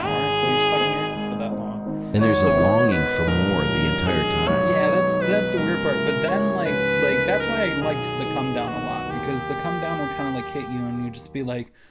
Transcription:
X:1
M:6/8
L:1/8
Q:3/8=53
K:Cphr
V:1 name="Cor anglais"
A4 z2 | [K:G#m] c2 B A2 G | c2 B A2 c | B2 A G2 F |
=G4- G z |]
V:2 name="Grand piano"
[A,,,A,,] [E,CE] [E,CE] [A,,,A,,] [E,CE] [E,CE] | [K:G#m] [G,,,G,,] [D,B,D] [D,B,D] [A,,,,A,,,] [=G,CD] [G,CD] | [B,,,,B,,,] [G,B,D] [G,B,D] [C,,,C,,] [G,A,E] [G,A,E] | [C,,,C,,] [=G,A,D] [G,A,D] [B,,,,B,,,] [D,B,D] [D,B,D] |
[D,,D,A,D]6 |]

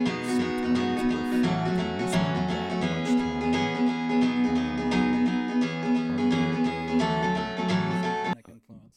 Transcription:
X:1
M:4/4
L:1/8
Q:"Swing" 1/4=173
K:E
V:1 name="Steel-string acoustic guitar"
[B,,G,B,DF] [B,DF] [G,B,DF] [B,DF] [B,,G,B,DF] [B,DF] [G,B,DF] [B,DF] | [A,,E,F,A,CF] [F,A,CF] [F,A,CF] [F,A,CF] [A,,E,F,A,CF] [F,A,CF] [F,A,CF] [F,A,CF] | [E,B,CG] [B,CG] [E,B,CG] [B,CG] [E,B,CG] [B,CG] [E,B,CG] [B,CG] | [B,,F,B,DG] [B,DG] [F,B,DG] [B,DG] [B,,F,B,DG] [B,D] [F,B,DG] [B,DG] |
[E,B,CG] [B,CG] [E,B,CG] [B,CG] [E,B,CG] [B,CG] [E,B,CG] [B,CG] | [A,,E,F,A,CA] [F,A,CA] [F,A,CA] [F,A,CA] [A,,E,F,A,CA] [F,A,CA] [F,A,CA] [F,A,CA] |]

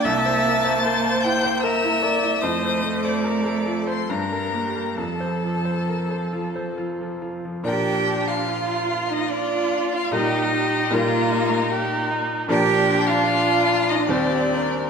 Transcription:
X:1
M:3/4
L:1/16
Q:1/4=73
K:Bb
V:1 name="Violin"
a'6 g'2 =e'4 | e'3 d'4 c' b4 | a8 z4 | g3 f4 e d3 f |
e4 B6 z2 | g3 f4 e d4 |]
V:2 name="Viola"
=e4 c4 B2 d2 | c4 B2 A2 B2 G2 | A8- A2 z2 | D4 F4 F4 |
E4 F4 E4 | D8 C4 |]
V:3 name="Violin"
a6 g2 =e4 | e3 d4 c B4 | A8 z4 | D4 F8 |
G2 G2 F2 E2 G2 E2 | D4 F4 G2 B2 |]
V:4 name="Grand piano"
C,, c B, c B c =E c B E B E | F,, c A, c B c F c G,, B B, B | F,, c F, c B c F c F F, F F, | [B,,F,DB]12 |
[B,,G,EB]4 [B,,G,EB]8 | [B,,F,DB]8 [E,,G,Cc]4 |]
V:5 name="Cello"
B,12 | A,8 G,4 | F,8- F,3 z | G3 F4 E D3 F |
E4 B,6 z2 | G3 F4 E D4 |]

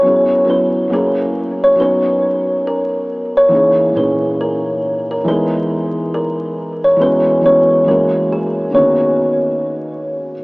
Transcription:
X:1
M:4/4
L:1/16
Q:"Swing 16ths" 1/4=69
K:F#mix
V:1 name="Kalimba"
c2 B2 A3 c B4 A3 c- | c2 B2 A3 A B4 A3 c | B2 c2 A2 G2 c6 z2 |]
V:2 name="Felt piano"
[F,B,CEG]2 [F,B,CEF]2 [F,A,CEG]4 [F,B,CDc]6- [F,B,CDc] z | [E,A,CDG]2 [A,,E,CDG]6 [E,G,B,DG]6- [E,G,B,DG] z | [E,G,B,CF]2 [E,G,B,CF]2 [E,G,A,CF]4 [=D,^D,A,B,CF]6- [=D,^D,A,B,CF] z |]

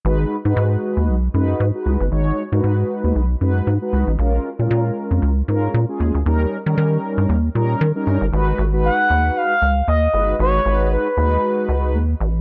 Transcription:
X:1
M:4/4
L:1/16
Q:"Swing 16ths" 1/4=116
K:G#dor
V:1 name="Analog synth lead"
z16 | z16 | z16 | z16 |
z4 f4 e4 d4 | c4 B8- B2 z2 |]
V:2 name="Analog polysynth"
[G,DFB]2 z [G,DFB]4- [G,DFB] z2 [G,DFB]2 z [G,DFB]2 z | [G,DFc]2 z [G,DFAB]4- [G,DFAB] z2 [G,DFB]2 z [G,DFB]2 z | [G,CEA]2 z [G,CEA]4- [G,CEA] z2 [G,CEA]2 z [G,CEG]2 z | [=G,CDA]2 z [G,CDA]4- [G,CDA] z2 [G,CDA]2 z [G,CDA]2 z |
[G,DFB]2 z [G,DFB]6 z4 z [G,DFB]2 | [G,DFB]2 [G,DFB]3 z [G,DFB]6 z4 |]
V:3 name="Analog synth bass" clef=bass
G,,,2 z G,, G,,2 z D,, B,,,2 F,,2 G,, z C,, =G,,, | G,,,2 z G,, G,,2 z D,, B,,,2 F,,2 G,, z C,, =A,,, | A,,,2 z A,, A,,2 z E,, C,,2 G,,2 A,, z D,, =D,, | D,,2 z D, D,2 z =G,, D,,2 A,,2 D, z G,, =G,,, |
G,,,2 G,,,3 z D,,2 z2 C,,2 D,,2 =G,,,2 | G,,,2 G,,,3 z D,,2 z2 C,,2 D,,2 =A,,,2 |]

